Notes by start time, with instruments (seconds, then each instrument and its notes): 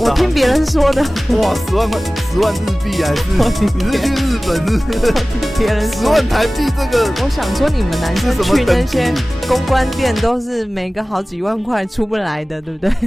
Already playing: felt piano B2 A3 B3 D#4 F#4 B4
0.05 detuned saw bass B1, synth arpeggio sound C#4, closed hi-hat, shaker
0.17 synth arpeggio sound D#4, kick, clap, closed hi-hat, shaker
0.30 detuned saw bass B1, shaker
0.43 detuned saw bass B1, felt piano A3 B3 D#4 F#4 B4, synth arpeggio sound C#4, open hi-hat
0.55 detuned saw bass B1, synth arpeggio sound D#4, closed hi-hat, shaker
0.68 kick, closed hi-hat, shaker
0.80 detuned saw bass E2, synth arpeggio sound C#4, shaker
0.93 detuned saw bass E2, felt piano G#3 B3 D#4 E4 B4, synth arpeggio sound E4, finger snap, open hi-hat
1.05 detuned saw bass E2, closed hi-hat, shaker
1.17 synth arpeggio sound C#4, kick, clap, closed hi-hat, shaker
1.30 detuned saw bass E2, synth arpeggio sound E4, closed hi-hat, shaker
1.43 detuned saw bass E2, felt piano G#3 B3 D#4 E4 C#5, synth pluck B4, digital synth lead B5, open hi-hat
1.55 detuned saw bass E2, synth arpeggio sound C#4, closed hi-hat, shaker
1.67 synth arpeggio sound E4, synth pluck G#4, digital synth lead G#5, kick, closed hi-hat, shaker
1.80 detuned saw bass E2, felt piano G#3 B3 D#4 E4 B4, open hi-hat, shaker
1.92 detuned saw bass E2, felt piano G#3 B3 D#4 E4 B4, synth arpeggio sound C#4, finger snap, open hi-hat
2.05 detuned saw bass E2, synth arpeggio sound E4, closed hi-hat, shaker
2.17 synth pluck B4, digital synth lead B5, kick, clap, closed hi-hat, shaker
2.30 detuned saw bass E1, synth arpeggio sound C#4, shaker
2.42 detuned saw bass E2, felt piano C#3 G#3 B3 D#4 E4 B4, synth arpeggio sound E4, finger snap, open hi-hat
2.55 detuned saw bass E2, closed hi-hat, shaker
2.67 synth arpeggio sound C#4, synth pluck C#5, digital synth lead C#6, kick, closed hi-hat, shaker
2.80 detuned saw bass C#2, synth arpeggio sound E4, closed hi-hat, shaker
2.93 detuned saw bass D#2, felt piano C#3 G#3 C#4 D#4 E4 C#5, open hi-hat
3.05 detuned saw bass D#2, synth arpeggio sound C#4, closed hi-hat, shaker
3.17 synth arpeggio sound E4, kick, clap, closed hi-hat, shaker
3.30 detuned saw bass C#2, open hi-hat, shaker
3.42 detuned saw bass C#2, felt piano C#3 G#3 C#4 D#4 E4 D#5, synth arpeggio sound C#4, open hi-hat
3.55 detuned saw bass C#2, synth arpeggio sound E4, closed hi-hat, shaker
3.68 kick, closed hi-hat, shaker
3.80 detuned saw bass C#2, felt piano C#3 G#3 C#4 D#4 E4 C#5, synth arpeggio sound C#4, finger snap, closed hi-hat, shaker
3.93 detuned saw bass C#2, felt piano C#3 G#3 C#4 D#4 E4 C#5, synth arpeggio sound C#4, open hi-hat
4.05 detuned saw bass C#2, closed hi-hat, shaker
4.17 synth arpeggio sound C#5, kick, clap, closed hi-hat, shaker
4.30 detuned saw bass C#2, synth arpeggio sound G#4, shaker
4.43 detuned saw bass C#2, felt piano G#3 C#4 D#4 E4 C#5, open hi-hat
4.55 detuned saw bass C#2, synth arpeggio sound D#4, closed hi-hat, shaker
4.67 supersaw synth A3 F#4 C#5 F#5, kick, closed hi-hat, shaker
4.80 detuned saw bass F#1, synth arpeggio sound C#4, shaker
4.93 detuned saw bass F#1, felt piano A3 C#4 F#4 G#4 C#5, synth arpeggio sound E4, finger snap, open hi-hat
5.05 detuned saw bass F#1, closed hi-hat, shaker
5.17 synth arpeggio sound C#4, kick, clap, closed hi-hat, shaker
5.30 detuned saw bass F#1, synth arpeggio sound E4, closed hi-hat, shaker
5.43 detuned saw bass F#1, felt piano A3 C#4 F#4 G#4 D#5, synth pluck C#5, digital synth lead C#6, open hi-hat
5.55 detuned saw bass F#1, synth arpeggio sound C#4, closed hi-hat, shaker
5.68 synth arpeggio sound E4, synth pluck A4, digital synth lead A5, kick, closed hi-hat, shaker
5.80 detuned saw bass F#1, felt piano A3 C#4 F#4 G#4 C#5, open hi-hat, shaker
5.93 detuned saw bass F#1, felt piano A3 C#4 F#4 G#4 C#5, synth arpeggio sound C#4, finger snap, open hi-hat
6.05 detuned saw bass F#1, synth arpeggio sound E4, closed hi-hat, shaker
6.17 synth pluck A4, digital synth lead A5, kick, clap, closed hi-hat, shaker
6.30 detuned saw bass F#2, synth arpeggio sound C#4, synth pluck B4, digital synth lead B5, shaker
6.43 detuned saw bass F#1, felt piano B2 A3 C#4 F#4 G#4 C#5, synth arpeggio sound E4, synth pluck A4, digital synth lead A5, finger snap, open hi-hat
6.55 detuned saw bass F#1, closed hi-hat, shaker
6.67 synth arpeggio sound C#4, supersaw synth B4 D#5 A5, kick, closed hi-hat, shaker
6.80 detuned saw bass B1, synth arpeggio sound D#4, shaker
6.93 detuned saw bass C#2, felt piano B2 A3 B3 D#4 F#4 B4, open hi-hat
7.05 detuned saw bass C#2, synth arpeggio sound C#4, closed hi-hat, shaker
7.17 synth arpeggio sound D#4, kick, clap, closed hi-hat, shaker
7.30 detuned saw bass B1, closed hi-hat, shaker
7.43 detuned saw bass B1, felt piano B2 A3 B3 D#4 F#4 C#5, synth arpeggio sound C#4, open hi-hat
7.55 detuned saw bass B1, synth arpeggio sound D#4, closed hi-hat, shaker
7.68 kick, closed hi-hat, shaker
7.80 detuned saw bass B1, felt piano B2 A3 B3 D#4 F#4 B4, synth arpeggio sound C#4, shaker
7.93 detuned saw bass B1, felt piano B2 A3 B3 D#4 F#4 B4, synth arpeggio sound D#4, open hi-hat
8.05 detuned saw bass B1, closed hi-hat, shaker
8.17 synth arpeggio sound C#4, kick, clap, closed hi-hat, shaker
8.30 detuned saw bass B1, synth arpeggio sound D#4, shaker
8.43 detuned saw bass B1, felt piano A3 B3 D#4 F#4 B4, open hi-hat
8.55 detuned saw bass B1, synth arpeggio sound C#4, closed hi-hat, shaker
8.67 supersaw synth E3 B4 G#5, synth arpeggio sound E4, kick, closed hi-hat, shaker
8.80 detuned saw bass E2, shaker
8.93 detuned saw bass E2, felt piano G#3 B3 D#4 E4 B4, synth arpeggio sound C#4, finger snap, open hi-hat
9.05 detuned saw bass E2, synth arpeggio sound E4, closed hi-hat, shaker
9.17 kick, clap, closed hi-hat, shaker
9.30 detuned saw bass E2, synth arpeggio sound C#4, closed hi-hat, shaker
9.43 detuned saw bass E2, felt piano G#3 B3 D#4 E4 C#5, synth arpeggio sound E4, synth pluck B4, digital synth lead B5, open hi-hat
9.55 detuned saw bass E2, closed hi-hat, shaker
9.68 synth arpeggio sound C#4, synth pluck G#4, digital synth lead G#5, kick, closed hi-hat, shaker
9.80 detuned saw bass E2, felt piano G#3 B3 D#4 E4 B4, synth arpeggio sound E4, open hi-hat, shaker
9.93 detuned saw bass E2, felt piano G#3 B3 D#4 E4 B4, finger snap, open hi-hat
10.05 detuned saw bass E2, synth arpeggio sound C#4, closed hi-hat, shaker
10.17 synth arpeggio sound E4, synth pluck G#4, digital synth lead G#5, kick, clap, closed hi-hat, shaker